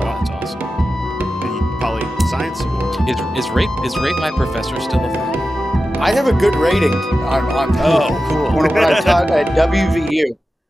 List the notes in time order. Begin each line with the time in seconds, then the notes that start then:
Already playing: B5
0.02 E3 G3 B3 E4 G4, davul high
0.21 E2 G5, davul low
0.32 davul high
0.41 E3 G3 B3 E4 G4, davul high
0.60 E3 G3 B3 E4 G4 A5, davul high
0.65 A5 B5
0.78 B1 B5, davul low
1.01 D#3 F#3 B3 D#4 F#4
1.11 davul high
1.19 F#2 C6, davul high
1.41 D#3 F#3 B3 D#4 F#4, davul high
1.59 B1 B5, davul low
1.72 davul high
1.80 D#3 F#3 B3 D#4 F#4, davul high
1.98 D#3 F#3 B3 D#4 F#4, davul high
2.16 E2 B5, davul low
2.38 E3 G3 B3 E4 G4 B5, davul high
2.50 davul high
2.57 B1 C6, davul high
2.80 E3 G3 B3 E4 G4, davul high
2.98 E2 A5, davul low
3.09 davul high
3.18 E3 G3 B3 E4 G4, davul high
3.35 E3 G3 B3 E4 G4 B5, davul high
3.55 A1 C6, davul low
3.76 E3 A3 C4 E4 A4 C6, davul high
3.95 E2 D#6, davul high
4.17 E3 A3 C4 E4 A4, davul high
4.32 C6
4.37 A1 A4, davul low
4.57 E3 A3 C4 E4 A4, davul high
4.67 davul high
4.72 E3 G4 B5
4.76 A3 C4 E4 A4, davul high
4.84 davul high
4.90 A5, davul low
4.94 E1 E4
5.14 E3 G3 B3, davul high
5.19 E4 G4
5.25 davul high
5.32 B1 G4 B5, davul high
5.55 E3 G3 B3 E4 G4
5.72 E1 E4 G5, davul low
5.84 davul high
5.93 E3 G3 B3 E4 G4, davul high
6.12 E3 G3 B3 E4 G4, davul high
6.24 A4 C6
6.31 B1 F#4 B5, davul low
6.53 D#3 F#3 B3 D#4 F#4, davul high
6.63 davul high
6.71 F#2 B4 D#6, davul high
6.91 D#3 F#3 B3 D#4 F#4, davul high
7.12 B1 F#4 B5, davul low
7.22 davul high
7.31 D#3 F#3 B3 D#4 F#4, davul high
7.49 D#3 F#3 B3 D#4 F#4 B4 D#6, davul high
7.62 G4 B5
7.68 E2 E4 A5, davul low
7.91 E3 G3 B3 E4 G4, davul high
8.01 davul high
8.08 B1 G4 B5, davul high
8.30 E3 G3 B3 E4 G4, davul high
8.49 E2 E4 G5, davul low
8.60 davul high
8.70 E3 G3 B3 E4 G4 B5, davul high
8.88 E3 G3 B3 E4 F#4 G4 A5, davul high
9.07 E2 E4 G5, davul low
9.19 davul high
9.28 E3 G3 B3 E4 G4, davul high
9.47 B1, davul high
9.59 davul high
9.68 E3 G3 B3 E4 G4
9.78 davul high
9.88 E2, davul low
9.98 davul high
10.07 davul high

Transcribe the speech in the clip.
Oh, wow. that's awesome. Are you poly science or? Is is rate is rate my professor still a thing? I have a good rating on on Oh, cool. when, when I taught at WVU.